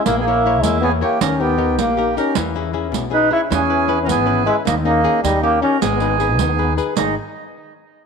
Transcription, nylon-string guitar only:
X:1
M:6/8
L:1/8
Q:3/8=104
K:G#m
V:1 name="Nylon-string guitar"
A, [EAc] [EAc] A, [EAc] [EAc] | D, [D=GA] [DGA] A, [DGA] [DGA] | E, [CEG] [CEG] B,, [CEG] [CEG] | E, [CEB] [CEB] E, [CEB] [CEB] |
D, [CDG] [CDG] D, [CD=G] [CDG] | G, [DGB] [DGB] D, [DGB] [DGB] | [G,,D,] z4 z |]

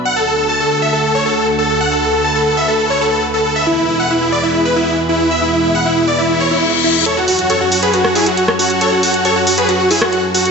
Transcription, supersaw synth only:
X:1
M:4/4
L:1/16
Q:1/4=137
K:F#m
V:1 name="Supersaw synth"
f A A A a A A e A A c A A z A A | f A A A a A A e A A c A A z A A | e E E E f E E d E E B E E z E E | e E E E f E E d E E c E E z E E |
[Ac] F F F [Ac] F F [GB] F F [EG] F F z F F | [Ac] F F F [Ac] F F [GB] F F [EG] F F z F F |]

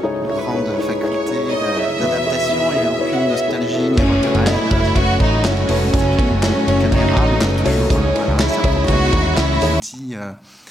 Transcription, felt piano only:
X:1
M:4/4
L:1/8
Q:1/4=122
K:F#dor
V:1 name="Felt piano"
[DEGc] [DEGe] [DEGc] [DEGc] [DEGc] [DEGc] [DEGc] [DEGc] | [B,EFB] [B,EFG] [B,EFB] [B,EFG] [B,EFc] [B,EFB] [B,EFG] [B,EFA] | [A,CFAc] [A,CFAB] [A,CFAd] [A,CFAc] [A,CFAB] [A,CFAc] [A,CFAe] [A,CFAB] | [A,CFAc] [A,CFAc] [A,CFAc] [A,CFAc] [A,CFAc] [A,CFAc] [A,CFAB] [A,CFAc] |
[CDEGc] [CDEGB] [CDEGc] [CDEGc] [CDEGB] [CDEGc] [CDEGe] [CDEGc] |]
V:2 name="Felt piano" clef=bass
[C,,G,,]8 | [E,,B,,]8 | C,3 z4 z | C,3 z4 z |
G,,3 z4 z |]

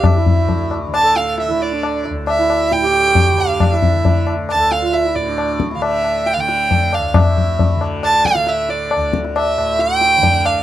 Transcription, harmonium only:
X:1
M:4/4
L:1/16
Q:1/4=135
K:none
V:1 name="Harmonium"
G E6 z2 A4 E2 D- | D3 z2 E4 G6- G- | G E6 z2 A2 F2 E2 D- | D3 z12 z |
z16 | z16 |]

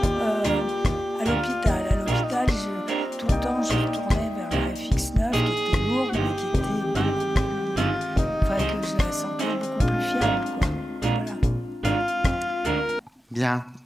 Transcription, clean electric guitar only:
X:1
M:4/4
L:1/8
Q:"Swing 16ths" 1/4=74
K:Eb
V:1 name="Clean electric guitar"
z [B,DGB] z [B,DGB] z [B,DGB] z [B,DGB] | z [B,EGc] z [B,EGc] z [B,EGc] z [B,EGc] | z [CEAc] z [CEAc] z [CEAc] z [CEAc] | z [A,DFB] z [A,DFB] z [A,DFB] z [A,DFB] |]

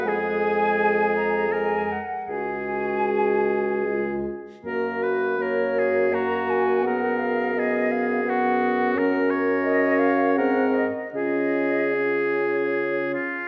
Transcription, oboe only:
X:1
M:3/4
L:1/8
Q:1/4=81
K:G#dor
V:1 name="Oboe"
_A4 _B z | G4- G z | A B A G F2 | A2 G2 F2 |
[K:Db] B d3 B z | A4- A F |]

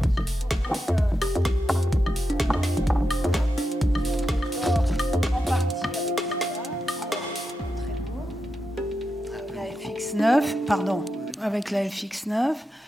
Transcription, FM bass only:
X:1
M:4/4
L:1/16
Q:"Swing 16ths" 1/4=127
K:Am
V:1 name="FM bass" clef=bass
F,,, F,,,3 F,,, z2 F,,2 F,,,2 F,, C,,2 F,,2 | F,,, F,,,3 F,,, F,,2 F,,,2 F,,,2 F,, A,,,2 z2 | F,,, F,,,3 F,,, z2 F,,2 F,,,2 F,, C,,2 F,,2 | z16 |
z16 | z16 |]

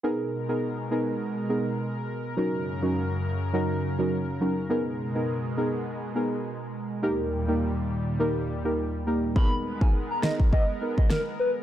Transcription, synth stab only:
X:1
M:4/4
L:1/16
Q:"Swing 16ths" 1/4=103
K:G#m
V:1 name="Synth stab"
[B,DGA]3 [B,DGA] z2 [B,DGA] z3 [B,DGA] z4 z | [F,CDFA]3 [F,CDFA] z4 [F,CDFA] z2 [F,CDFA] z2 [F,CDFA] z | [B,DGA]3 [B,DGA] z2 [B,DGA] z3 [B,DGA] z4 z | [A,D=GA]3 [A,DGA] z4 [A,DGA] z2 [A,DGA] z2 [A,DGA] z |
[B,DGA]3 [B,DGA] z2 [B,DGA] z3 [B,DGA] z4 z |]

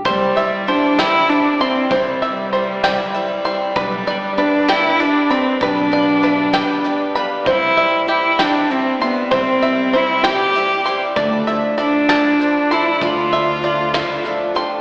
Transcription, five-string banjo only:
X:1
M:6/8
L:1/8
Q:3/8=65
K:C
V:1 name="Five-string banjo"
c e c g2 c' | c e c g2 c' | B d B g2 b | B d B g2 b |
c e G g2 c' | c e c g2 c' | d e d a2 c' | d e d f2 c' |]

